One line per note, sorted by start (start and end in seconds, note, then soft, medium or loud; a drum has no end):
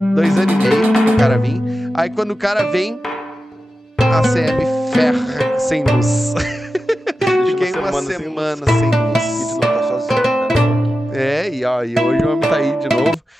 0.00 0.67 G3 medium
0.24 riq soft
0.24 darbuka tek medium
0.36 riq medium
0.36 darbuka ka medium
0.48 riq medium
0.48 darbuka tek medium
0.60 riq medium
0.60 darbuka ka medium
0.65 0.71 B3 medium
0.71 1.19 A3 medium
0.71 riq medium
0.71 darbuka tek medium
0.82 riq medium
0.82 darbuka ka medium
0.95 riq medium
0.95 darbuka tek medium
1.06 riq loud
1.06 darbuka ka medium
1.17 2.63 B3 medium
1.17 darbuka dum medium
2.11 darbuka ka soft
2.59 4.00 D4 medium
3.05 darbuka tek medium
3.52 darbuka ka soft
3.99 4.24 C4 medium
3.99 darbuka dum loud
4.24 4.47 B3 medium
4.46 4.94 C4 medium
4.46 darbuka ka soft
4.93 5.40 B3 medium
4.93 darbuka tek medium
5.16 darbuka ka soft
5.39 5.88 C4 medium
5.39 darbuka tek medium
5.86 7.21 D4 medium
5.86 darbuka dum medium
6.80 darbuka ka soft
7.21 7.26 G4 medium
7.27 8.68 F#4 medium
7.74 darbuka tek medium
8.21 darbuka ka soft
8.67 8.92 E4 loud
8.67 darbuka dum loud
8.93 9.15 D4 medium
9.14 9.62 E4 loud
9.14 darbuka ka soft
9.62 10.10 D4 medium
9.62 darbuka tek medium
9.85 darbuka ka soft
10.09 10.17 C4 medium
10.09 darbuka tek medium
10.17 10.23 B3 medium
10.24 10.49 C4 medium
10.50 10.56 E4 medium
10.55 11.96 D4 medium
10.55 riq medium
10.55 darbuka dum medium
11.49 darbuka ka soft
11.97 12.43 E4 medium
12.42 12.90 D4 medium
12.42 riq soft
12.42 darbuka tek medium
12.90 12.97 E4 loud
12.90 riq soft
12.90 darbuka ka soft
12.98 13.05 E4 medium
13.06 13.12 E4 medium